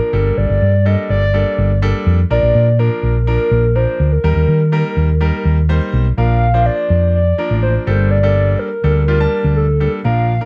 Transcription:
Already playing: grand piano F3 A#3 D4 A#4, soft synth lead A#4
0.13 fingered electric bass G1, grand piano G3 A#3 D4 A4
0.37 fingered electric bass G1, soft synth lead D5
0.50 fingered electric bass G1
0.62 fingered electric bass G2
0.85 grand piano G3 A#3 D4 A4, soft synth lead D#5
1.10 fingered electric bass G1, soft synth lead D5
1.34 grand piano G3 A#3 D4 A4
1.58 fingered electric bass G1
1.82 grand piano G3 A#3 D4 A4
2.06 fingered electric bass F2
2.30 fingered electric bass A#1, grand piano F3 A#3 D4 A#4, soft synth lead D5
2.43 fingered electric bass A#1
2.55 fingered electric bass A#2
2.79 grand piano F3 A#3 D4 A#4, soft synth lead A#4
3.03 fingered electric bass A#1
3.27 grand piano F3 A#3 D4 A#4, soft synth lead A#4
3.51 fingered electric bass A#1
3.75 grand piano F3 A#3 D4 A#4, soft synth lead C5
4.00 fingered electric bass D2
4.12 soft synth lead A#4
4.24 fingered electric bass D#2, grand piano G3 A#3 D#4 A#4
4.36 fingered electric bass D#2
4.48 fingered electric bass D#3
4.72 grand piano G3 A#3 D#4 A#4
4.97 fingered electric bass D#2
5.21 grand piano G3 A#3 D#4 A#4
5.45 fingered electric bass D#2
5.69 grand piano G3 A#3 D#4 C5
5.93 fingered electric bass B1
6.17 fingered electric bass A#1, grand piano F3 A#3 D4 A#4, soft synth lead F5
6.54 grand piano F3 A#3 D4 C5
6.66 soft synth lead D5
6.90 fingered electric bass F2
7.14 soft synth lead D5
7.38 grand piano F3 A#3 D4 A#4
7.51 fingered electric bass A1
7.62 soft synth lead C5
7.87 fingered electric bass G1, grand piano G3 A#3 D4 A4, soft synth lead C5
8.11 soft synth lead D5
8.23 grand piano G3 A#3 D4 A4
8.59 soft synth lead A#4
8.84 fingered electric bass D2, grand piano G3 A#3 D4 A4
9.08 grand piano G3 A#3 D4 F4, soft synth lead A#4
9.20 grand piano G3 A#3 D4 A5
9.44 fingered electric bass D2
9.56 soft synth lead A4
9.80 grand piano G3 A#3 D4 A4, soft synth lead A4
10.04 fingered electric bass A#1, grand piano F3 A#3 D4 A#4, soft synth lead F5
10.41 grand piano F3 A#3 D4 A#4

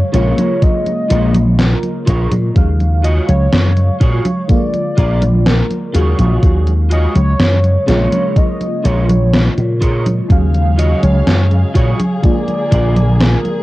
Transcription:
Already playing: fm electric piano C#3 F#3 G#3 F5
0.12 slap bass A#1, fm electric piano C#3 G#3 A#3 F4, clean electric guitar F4 G#4 A#4 C#5, soft synth lead C#5, closed hi-hat
0.38 closed hi-hat, high conga
0.62 soft synth lead D#5, kick, closed hi-hat, high conga
0.86 closed hi-hat, high conga
1.10 slap bass A#1, clean electric guitar F4 G#4 A#4 C#5, closed hi-hat
1.35 closed hi-hat, high conga
1.59 soft synth lead A#4, snare, closed hi-hat, high conga
1.83 closed hi-hat, high conga
2.06 slap bass A#1, clean electric guitar F4 G#4 A#4 C#5, kick, closed hi-hat
2.32 slap bass A#2, closed hi-hat, high conga
2.54 slap bass D#2, fm electric piano C#3 F#3 G#3 F5, kick, closed hi-hat, high conga
2.80 closed hi-hat, high conga
3.03 clean electric guitar F4 F#4 G#4 C#5, soft synth lead D#5, closed hi-hat
3.28 slap bass C#2, soft synth lead C#5, closed hi-hat, high conga
3.53 slap bass F#2, snare, closed hi-hat, high conga
3.77 closed hi-hat, high conga
4.00 slap bass A#2, clean electric guitar F4 F#4 G#4 C#5, soft synth lead C#5, kick, closed hi-hat
4.25 closed hi-hat, high conga
4.48 fm electric piano D3 G#3 A#3 F4, soft synth lead D5, kick, closed hi-hat, high conga
4.74 closed hi-hat, high conga
4.97 slap bass A#1, clean electric guitar F4 G#4 A#4 D5, kick, closed hi-hat
5.22 closed hi-hat, high conga
5.46 soft synth lead A#4, snare, closed hi-hat, high conga
5.70 closed hi-hat, high conga
5.93 slap bass D#2, fm electric piano C#3 F#3 G#3 F5, clean electric guitar F4 F#4 G#4 C#5, closed hi-hat
6.19 slap bass A#1, closed hi-hat, high conga
6.43 slap bass D#2, kick, closed hi-hat, high conga
6.67 closed hi-hat, high conga
6.90 clean electric guitar F4 F#4 G#4 C#5, soft synth lead D#5, closed hi-hat
7.16 slap bass C#2, soft synth lead C#5, closed hi-hat, high conga
7.40 slap bass F#2, snare, closed hi-hat, high conga
7.64 closed hi-hat, high conga
7.86 slap bass A#1, fm electric piano C#3 G#3 A#3 F4, clean electric guitar F4 G#4 A#4 C#5, soft synth lead C#5, snare, closed hi-hat
8.12 closed hi-hat, high conga
8.36 soft synth lead D#5, kick, closed hi-hat, high conga
8.61 closed hi-hat, high conga
8.84 slap bass A#1, clean electric guitar F4 G#4 A#4 C#5, soft synth lead C#5, closed hi-hat
9.09 closed hi-hat, high conga
9.34 snare, closed hi-hat, high conga
9.58 slap bass A#2, closed hi-hat, high conga
9.81 clean electric guitar F4 G#4 A#4 C#5, kick, closed hi-hat
10.06 closed hi-hat, high conga
10.29 slap bass D#2, fm electric piano C#3 F#3 G#3 F5, string section C#3 F#3 G#4 F5, kick, closed hi-hat, high conga
10.54 closed hi-hat, high conga
10.77 clean electric guitar F4 F#4 G#4 C#5, soft synth lead D#5, closed hi-hat
11.03 slap bass C#2, soft synth lead C#5, closed hi-hat, high conga
11.27 slap bass F#2, snare, closed hi-hat, high conga
11.51 closed hi-hat, high conga
11.74 slap bass A#2, clean electric guitar F4 F#4 G#4 C#5, soft synth lead C#5, kick, closed hi-hat
12.00 closed hi-hat, high conga
12.22 fm electric piano D3 G#3 A#3 F4, string section D3 A#3, soft synth lead D5, kick, closed hi-hat, high conga
12.48 closed hi-hat, high conga
12.71 slap bass A#1, clean electric guitar F4 G#4 A#4 D5, kick, closed hi-hat
12.96 closed hi-hat, high conga
13.21 soft synth lead A#4, snare, closed hi-hat, high conga
13.45 closed hi-hat, high conga

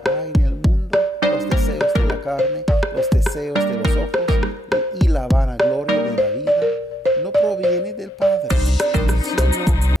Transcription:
0.06 marimba C5, cross-stick
0.35 kick
0.64 kick
0.93 marimba D5, cross-stick
1.22 synth stab G3 D4 D#4 C5, marimba D5
1.51 synth stab G3 A#3 D4 A#4, marimba C5, kick
1.81 marimba D5, cross-stick
1.95 synth stab G3 A#3 D4 A#4, marimba A#4, kick
2.10 cross-stick
2.39 marimba C5
2.68 marimba D5, kick
2.83 cross-stick
2.97 marimba C5
3.12 kick
3.26 cross-stick
3.55 synth stab G3 A#3 D4 A#4, marimba D5
3.84 synth stab G3 A#3 D#4 A#4, marimba A#4, kick
4.14 marimba C5, cross-stick
4.28 synth stab G3 A#3 D#4 A#4, marimba A#4, kick
4.43 cross-stick
4.72 marimba C5, cross-stick
5.01 kick
5.30 kick
5.60 marimba D5, cross-stick
5.88 synth stab G3 A#3 D#4 A#4, marimba D5
6.18 marimba C5
6.47 marimba D5
6.62 marimba A#4
7.06 marimba C5
7.34 marimba D5
7.63 marimba C5
8.22 marimba D5
8.50 sub bass C2, synth stab G3 D4 D#4 C5, string section C4 D4 D#4, marimba C5, kick, crash, shaker
8.65 shaker
8.80 marimba D5, cross-stick, closed hi-hat, shaker
8.94 sub bass A#1, synth stab G3 D4 D#4 C5, marimba A#4, kick, shaker
9.09 cross-stick, shaker
9.23 shaker
9.38 sub bass C2, marimba C5, cross-stick, closed hi-hat, shaker
9.53 shaker
9.67 sub bass C2, kick, shaker
9.82 shaker

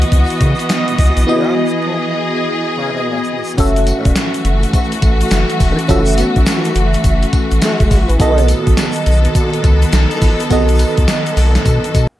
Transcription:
Already playing: string section E3 B3 F#4 D#5, fm electric piano B3 E4 F#4 D#5
0.01 closed hi-hat, shaker
0.12 analog synth bass C#2, kick, closed hi-hat, shaker
0.30 closed hi-hat, shaker
0.41 analog synth bass C#3, kick, closed hi-hat, shaker
0.59 closed hi-hat, shaker
0.69 snare, closed hi-hat, shaker
0.88 closed hi-hat, shaker
0.98 analog synth bass C#2, kick, open hi-hat, shaker
1.17 analog synth bass B1, closed hi-hat, shaker
1.27 fm electric piano B3 E4 F#4 D#5, string section G#4
3.58 analog synth bass F#1, string section E3 A3 F#4, fm electric piano C#4 F#4 A4 E5, kick, closed hi-hat, tambourine, shaker
3.76 closed hi-hat, shaker
3.87 closed hi-hat, tambourine, shaker
4.05 analog synth bass E1, kick, closed hi-hat, shaker
4.16 snare, closed hi-hat, tambourine, shaker
4.34 closed hi-hat, shaker
4.45 analog synth bass F#1, closed hi-hat, shaker
4.63 closed hi-hat, shaker
4.73 kick, closed hi-hat, tambourine, shaker
4.92 closed hi-hat, shaker
5.02 analog synth bass A1, kick, closed hi-hat, tambourine
5.21 closed hi-hat, shaker
5.31 analog synth bass F#1, snare, closed hi-hat, tambourine, shaker
5.49 closed hi-hat, shaker
5.60 analog synth bass E1, kick, open hi-hat, tambourine, shaker
5.78 closed hi-hat, shaker
5.88 analog synth bass F#1, fm electric piano C#4 F#4 A4 E5, kick, closed hi-hat, tambourine, shaker
6.07 closed hi-hat, shaker
6.17 closed hi-hat, tambourine, shaker
6.36 analog synth bass A1, kick, closed hi-hat, shaker
6.46 snare, closed hi-hat, tambourine, shaker
6.65 closed hi-hat, shaker
6.75 analog synth bass F#1, closed hi-hat, shaker
6.93 closed hi-hat, shaker
7.04 analog synth bass F#1, kick, closed hi-hat, tambourine, shaker
7.23 closed hi-hat, shaker
7.33 kick, closed hi-hat, tambourine
7.51 analog synth bass A1, closed hi-hat, shaker
7.62 snare, closed hi-hat, tambourine, shaker
7.80 analog synth bass F#1, kick, closed hi-hat, shaker
7.91 analog synth bass G#1, kick, open hi-hat, tambourine, shaker
8.09 analog synth bass A1, closed hi-hat, shaker
8.19 analog synth bass B1, string section D#3 B3 A4, fm electric piano B3 F#4 A4 D#5, kick, closed hi-hat, tambourine, shaker
8.38 closed hi-hat, shaker
8.48 closed hi-hat, tambourine, shaker
8.67 analog synth bass A1, kick, closed hi-hat, shaker
8.77 snare, closed hi-hat, tambourine, shaker
8.96 closed hi-hat, shaker
9.06 analog synth bass B1, closed hi-hat, shaker
9.24 closed hi-hat, shaker
9.35 kick, closed hi-hat, tambourine, shaker
9.53 closed hi-hat, shaker
9.64 analog synth bass C#2, kick, closed hi-hat, tambourine
9.82 closed hi-hat, shaker
9.92 analog synth bass B1, snare, closed hi-hat, tambourine, shaker
10.11 closed hi-hat, shaker
10.22 analog synth bass A1, kick, open hi-hat, tambourine, shaker
10.40 closed hi-hat, shaker
10.50 analog synth bass B1, fm electric piano B3 F#4 A4 D#5, kick, closed hi-hat, tambourine, shaker
10.68 closed hi-hat, shaker
10.79 closed hi-hat, tambourine, shaker
10.97 analog synth bass C#2, kick, closed hi-hat, shaker
11.08 snare, closed hi-hat, tambourine, shaker
11.26 closed hi-hat, shaker
11.37 analog synth bass B1, open hi-hat, shaker
11.55 snare, closed hi-hat, shaker
11.66 analog synth bass B2, kick, closed hi-hat, tambourine, shaker
11.84 closed hi-hat, shaker
11.95 analog synth bass B2, kick, closed hi-hat, tambourine, shaker

